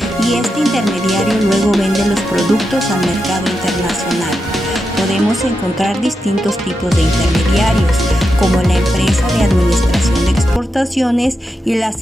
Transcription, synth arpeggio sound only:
0.01 0.05 A#3 medium
0.12 0.19 C#5 medium
0.33 0.38 F4 medium
0.44 0.51 A#4 medium
0.55 0.65 C#5 medium
0.66 0.73 A#3 loud
0.87 0.94 C#4 loud
1.09 1.13 F4 medium
1.20 1.24 A#4 medium
1.30 1.37 C#5 medium
1.52 1.59 A#3 loud
1.63 1.67 C#4 medium
1.73 1.81 F4 loud
1.84 1.91 G#4 medium
1.95 1.99 C#5 medium
2.38 2.45 G#3 medium
2.49 2.53 C#4 medium
2.60 2.64 F4 medium
2.92 2.97 G#4 medium
3.03 3.07 C#5 medium
3.14 3.24 G#3 loud
3.25 3.32 C#4 medium
3.46 3.50 A#3 medium
3.57 3.64 C#5 medium
3.79 3.83 F#4 medium
3.89 3.96 A#4 medium
4.00 4.11 C#5 medium
4.11 4.18 A#3 loud
4.33 4.40 C#4 loud
4.54 4.58 F#4 medium
4.65 4.69 A#4 medium
4.76 4.83 C#5 medium
4.97 5.04 A#3 loud
5.08 5.12 C#4 medium
5.19 5.26 D#4 loud
5.30 5.37 G#4 medium
5.41 5.45 C5 medium
5.84 5.91 G#3 medium
5.94 5.99 C4 medium
6.05 6.09 D#4 medium
6.38 6.42 G#4 medium
6.48 6.53 C5 medium
6.59 6.69 G#3 loud
6.70 6.77 C4 medium
6.92 6.96 A#3 medium
7.02 7.09 C#5 medium
7.24 7.28 F4 medium
7.35 7.42 A#4 medium
7.46 7.56 C#5 medium
7.56 7.63 A#3 loud
7.78 7.85 C#4 loud
8.00 8.04 F4 medium
8.10 8.15 A#4 medium
8.21 8.28 C#5 medium
8.43 8.50 A#3 loud
8.53 8.58 C#4 medium
8.64 8.71 F4 loud
8.75 8.82 A#4 medium
8.86 8.90 C#5 medium
9.29 9.36 A#3 medium
9.40 9.44 C#4 medium
9.51 9.55 F4 medium
9.83 9.87 A#4 medium
9.94 9.98 C#5 medium
10.05 10.15 A#3 loud
10.15 10.22 C#4 medium
10.37 10.41 G#3 medium
10.48 10.55 C5 medium

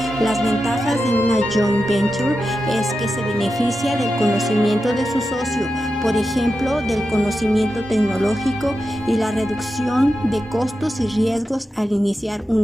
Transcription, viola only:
0.00 0.44 C4 medium
0.43 0.93 C#4 medium
0.91 1.42 A#3 medium
1.40 1.92 G#3 soft
1.90 2.41 G3 medium
2.40 3.38 G#3 soft
3.39 5.36 C#4 soft
5.40 6.49 C4 soft
6.47 7.63 A#3 soft
7.62 8.79 C4 soft
8.80 11.38 C4 soft

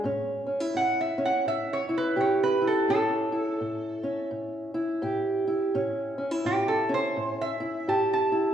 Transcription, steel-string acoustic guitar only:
0.04 0.70 A2 medium
0.04 0.46 C#4 medium
0.46 0.60 C#4 soft
0.60 1.88 E4 medium
0.74 1.40 A2 medium
1.18 2.89 C#4 medium
1.46 2.12 A2 medium
1.89 2.61 E4 medium
2.16 2.82 A2 medium
2.16 2.91 G4 medium
2.61 3.32 E4 medium
2.88 3.54 A2 medium
2.88 4.03 C#4 medium
3.32 4.74 E4 medium
3.60 4.26 A2 medium
4.03 5.75 C#4 medium
4.31 4.97 A2 medium
4.74 5.47 E4 medium
5.02 5.68 A2 medium
5.02 5.77 G4 medium
5.47 6.18 E4 medium
5.74 6.40 A2 medium
5.74 6.18 C#4 medium
6.18 6.31 C#4 medium
6.31 7.59 E4 medium
6.45 7.10 A2 medium
6.89 8.54 C#4 medium
7.16 7.82 A2 medium
7.60 8.31 E4 medium
7.88 8.53 A2 medium
7.88 8.54 G4 medium
8.32 8.54 E4 medium

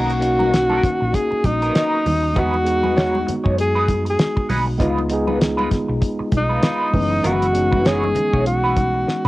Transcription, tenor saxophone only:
0.00 1.16 F#4 loud
1.15 1.47 G#4 loud
1.45 2.40 D#4 medium
2.39 3.33 F#4 loud
3.61 4.04 G#4 loud
4.10 4.49 G#4 medium
6.37 7.28 D#4 medium
7.26 7.88 F#4 loud
7.87 8.46 G#4 medium
8.47 9.28 F#4 medium

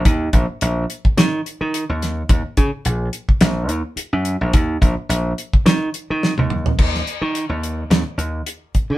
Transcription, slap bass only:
0.05 0.28 D#2 loud
0.33 0.45 A#1 loud
0.62 0.84 A#1 loud
1.17 1.40 D#3 loud
1.61 1.83 D#3 medium
1.89 2.22 D#2 medium
2.29 2.42 D#2 medium
2.57 2.70 C#3 loud
2.85 3.08 A#1 loud
3.41 3.69 A#1 medium
3.69 3.82 D#2 medium
3.96 muted slap bass stroke soft
4.13 4.36 F#2 medium
4.41 4.51 A#1 medium
4.54 4.76 D#2 medium
4.81 4.94 A#1 loud
4.97 muted slap bass stroke soft
5.09 5.32 A#1 loud
5.66 5.89 D#3 loud
6.10 6.33 D#3 medium
6.39 6.71 D#2 medium
6.79 7.01 D#2 medium
7.21 7.44 D#3 medium
7.49 7.83 D#2 medium
7.90 8.03 D#2 loud
8.18 8.41 D#2 medium
8.75 muted slap bass stroke soft
8.90 8.98 D#3 medium

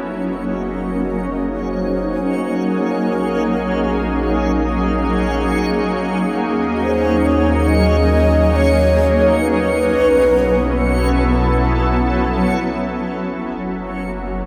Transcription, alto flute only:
0.01 0.35 F#4 medium
0.33 0.44 A#4 medium
0.42 0.86 G#4 medium
0.85 1.28 A#4 medium
1.27 1.73 C#5 medium
1.71 2.57 C5 loud
2.56 3.87 A#4 loud
3.85 4.70 G#4 medium
6.83 7.27 C5 loud
7.25 7.69 C#5 medium
7.68 8.57 D#5 loud
8.56 9.40 C#5 loud
9.41 11.11 B4 loud

